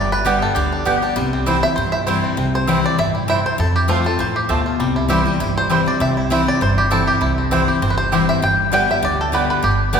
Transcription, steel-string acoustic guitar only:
0.00 0.53 G2 medium
0.25 0.54 D3 medium
0.25 0.55 G3 loud
0.25 0.55 B3 loud
0.25 0.55 G4 loud
0.56 0.84 D3 loud
0.85 1.02 D3 medium
0.85 1.02 G3 medium
0.85 1.02 B3 medium
0.85 1.01 G4 loud
1.02 1.17 B3 medium
1.02 1.16 G4 medium
1.16 1.74 C3 loud
1.46 1.62 E3 medium
1.46 1.63 G3 loud
1.46 1.63 C4 loud
1.46 1.62 E4 loud
1.63 1.77 C4 soft
1.63 1.76 E4 medium
1.78 2.35 G2 loud
2.07 2.36 E3 medium
2.07 2.36 G3 medium
2.07 2.37 C4 medium
2.07 2.37 E4 medium
2.37 2.95 C3 medium
2.67 2.84 E3 loud
2.67 2.84 G3 medium
2.67 2.84 C4 loud
2.67 2.83 E4 loud
2.84 2.98 C4 soft
2.84 2.98 E4 medium
2.98 3.27 A2 medium
3.28 3.57 G2 medium
3.58 4.16 F2 medium
3.88 4.04 F3 medium
3.88 4.05 A3 medium
3.88 4.05 C4 medium
3.88 4.03 F4 medium
4.04 4.19 C4 medium
4.04 4.18 F4 medium
4.19 4.48 A2 medium
4.49 4.78 B2 medium
4.80 5.38 C3 medium
5.09 5.25 E3 medium
5.09 5.26 G3 medium
5.09 5.26 C4 loud
5.09 5.24 E4 loud
5.25 5.40 C4 soft
5.25 5.39 E4 medium
5.40 5.98 G2 medium
5.70 5.86 E3 medium
5.70 5.86 G3 medium
5.70 5.86 C4 medium
5.70 5.85 E4 loud
5.86 6.01 C4 medium
5.86 6.00 E4 medium
6.00 6.58 C3 medium
6.30 6.46 E3 loud
6.30 6.47 G3 medium
6.30 6.47 C4 loud
6.30 6.45 E4 loud
6.47 6.61 C4 soft
6.47 6.60 E4 medium
6.61 7.19 G2 medium
6.91 7.20 E3 medium
6.91 7.20 G3 medium
6.91 7.20 C4 medium
6.91 7.21 E4 medium
7.21 7.79 C3 medium
7.51 7.67 E3 loud
7.51 7.68 G3 medium
7.51 7.68 C4 loud
7.51 7.67 E4 loud
7.68 7.82 C4 soft
7.68 7.81 E4 medium
7.82 8.40 G2 medium
8.12 8.41 E3 medium
8.12 8.41 G3 medium
8.12 8.42 C4 medium
8.12 8.42 E4 medium
8.42 9.00 G2 medium
8.72 8.88 D3 medium
8.72 8.88 G3 loud
8.72 8.89 B3 loud
8.72 8.88 G4 loud
8.89 9.03 B3 soft
8.89 9.02 G4 medium
9.03 9.31 D3 loud
9.32 9.61 D3 medium
9.32 9.62 G3 medium
9.32 9.62 B3 medium
9.32 9.62 G4 loud
9.63 9.99 G2 medium
9.93 9.99 D3 loud
9.93 9.99 G3 medium
9.93 9.99 B3 loud
9.93 9.99 G4 loud

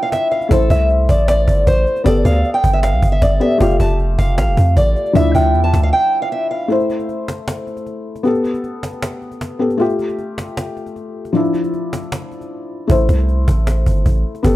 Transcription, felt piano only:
0.00 0.47 F3 medium
0.00 0.48 D4 medium
0.00 0.49 E4 medium
0.49 2.02 A3 medium
0.49 2.02 E4 medium
0.49 2.03 C5 medium
2.04 3.38 B3 medium
2.04 3.39 G4 medium
2.04 3.40 A4 medium
3.40 3.60 B3 medium
3.40 3.60 G4 soft
3.40 3.61 A4 medium
3.58 5.11 A3 medium
3.58 5.12 F4 medium
3.58 5.13 G4 medium
5.13 6.66 F3 medium
5.13 6.67 D4 medium
5.13 6.68 E4 medium
6.68 8.21 A3 medium
6.68 8.22 E4 medium
6.68 8.23 C5 medium
8.23 9.57 B3 medium
8.23 9.58 G4 medium
8.23 9.59 A4 medium
9.59 9.79 B3 medium
9.59 9.80 G4 medium
9.59 9.80 A4 medium
9.78 11.30 A3 medium
9.78 11.31 F4 medium
9.78 11.32 G4 medium
11.33 12.85 F3 medium
11.33 12.86 D4 medium
11.33 12.87 E4 medium
12.87 14.40 A3 medium
12.87 14.41 E4 medium
12.87 14.42 C5 medium
14.43 14.56 B3 medium
14.43 14.56 G4 medium
14.43 14.56 A4 medium

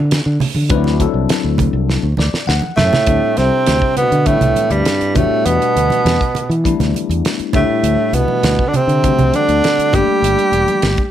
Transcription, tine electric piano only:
0.69 0.96 F#3 medium
0.69 0.96 C4 medium
0.69 0.96 D4 medium
0.69 0.97 E4 medium
0.69 0.97 B4 medium
1.00 2.06 F#3 medium
1.00 2.06 C4 medium
1.00 2.06 D4 medium
1.00 2.06 E4 medium
1.00 2.07 A4 medium
2.19 2.46 D5 medium
2.47 2.75 F#5 medium
2.78 3.05 A5 medium
3.06 4.13 G3 medium
3.06 4.14 C4 medium
3.06 4.14 D4 medium
3.06 4.14 E4 soft
3.06 4.15 A4 medium
4.25 5.13 G3 medium
4.25 5.15 C4 soft
4.25 5.15 D4 medium
4.25 5.16 E4 medium
4.25 5.16 B4 medium
5.15 6.22 G3 medium
5.15 6.22 A3 medium
5.15 6.23 B3 medium
5.15 6.23 D4 medium
5.15 6.23 F#4 medium
6.64 7.52 G3 medium
6.64 7.52 A3 medium
6.64 7.54 B3 medium
6.64 7.53 D4 medium
6.64 7.54 E4 medium
7.53 8.61 G3 medium
7.53 8.61 A3 medium
7.53 8.62 D4 medium
7.53 8.62 E4 medium
9.03 9.92 G3 medium
9.03 9.93 A3 medium
9.03 9.93 C4 medium
9.03 9.94 D4 medium
9.03 9.94 F#4 medium
9.94 11.01 G3 medium
9.94 11.01 A3 medium
9.94 11.01 A#3 medium
9.94 11.02 D4 medium
9.94 11.02 G4 medium

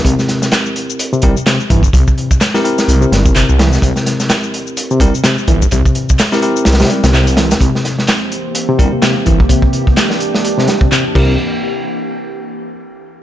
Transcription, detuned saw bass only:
0.05 0.14 C2 loud
1.23 1.33 G1 medium
1.70 1.88 G1 medium
1.93 2.03 C2 medium
2.88 3.06 C2 medium
3.12 3.43 G1 medium
3.49 3.78 C2 medium
3.82 3.92 C2 loud
5.00 5.10 G1 medium
5.48 5.66 G1 medium
5.72 5.82 C2 medium
6.67 6.84 C2 medium
7.03 7.56 C2 loud
7.61 7.70 C2 medium
8.79 8.89 G1 medium
9.27 9.44 G1 medium
11.15 11.37 C2 loud

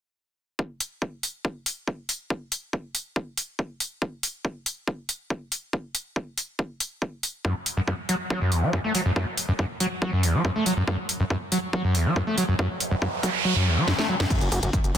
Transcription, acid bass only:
7.45 7.54 F#2 medium
7.77 7.81 F#2 loud
7.88 7.94 F#2 medium
8.09 8.15 F#3 medium
8.30 8.39 F#3 medium
8.41 8.53 F#2 medium
8.52 8.64 E2 medium
8.63 8.71 F#3 medium
8.73 8.79 F#2 medium
8.84 8.93 A3 medium
8.95 9.01 F#3 medium
9.06 9.11 F#2 loud
9.16 9.25 F#2 medium
9.48 9.52 F#2 loud
9.59 9.65 F#2 medium
9.80 9.86 F#3 medium
10.02 10.11 F#3 medium
10.13 10.25 F#2 medium
10.23 10.36 E2 medium
10.34 10.43 F#3 medium
10.45 10.51 F#2 medium
10.56 10.64 A3 medium
10.66 10.72 F#3 medium
10.77 10.83 F#2 loud
10.88 10.97 F#2 medium
11.20 11.23 F#2 loud
11.30 11.36 F#2 medium
11.52 11.58 F#3 medium
11.73 11.82 F#3 medium
11.84 11.96 F#2 medium
11.95 12.07 E2 medium
12.06 12.14 F#3 medium
12.16 12.22 F#2 medium
12.27 12.36 A3 medium
12.38 12.44 F#3 medium
12.48 12.54 F#2 loud
12.59 12.68 F#2 medium
12.91 12.95 F#2 loud
13.02 13.08 F#2 medium
13.23 13.29 F#3 medium
13.45 13.54 F#3 medium
13.56 13.68 F#2 medium
13.66 13.79 E2 medium
13.77 13.86 F#3 medium
13.88 13.94 F#2 medium
13.99 14.07 A3 medium
14.09 14.15 F#3 medium
14.20 14.26 F#2 loud
14.30 14.39 F#2 medium
14.63 14.66 F#2 loud
14.73 14.79 F#2 medium

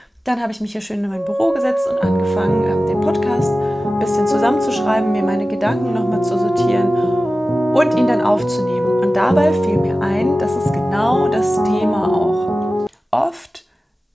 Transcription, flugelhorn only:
1.14 2.05 C#5 medium
2.04 2.97 A#4 medium
2.95 3.85 G#4 medium
3.86 4.77 G#4 medium
4.76 5.39 F#4 medium
5.67 7.27 F4 medium
7.26 8.41 D#4 medium
8.40 9.29 B4 medium
9.30 9.90 A#4 medium
10.22 11.08 G#4 medium
11.13 11.38 G#4 medium
11.36 11.80 F#4 medium
11.81 12.05 D#4 medium
12.04 12.29 F4 medium
12.27 12.73 F#4 medium
12.72 12.87 G#4 medium

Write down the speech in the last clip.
Dann habe ich mich hier schön in mein Büro gesetzt und angefangen, ähm, den Podcast bisschen zusammenzuschreiben, mir meine Gedanken nochmal zu sortieren und ihn dann aufzunehmen. Und dabei fiel mir ein, das ist genau das Thema auch. Oft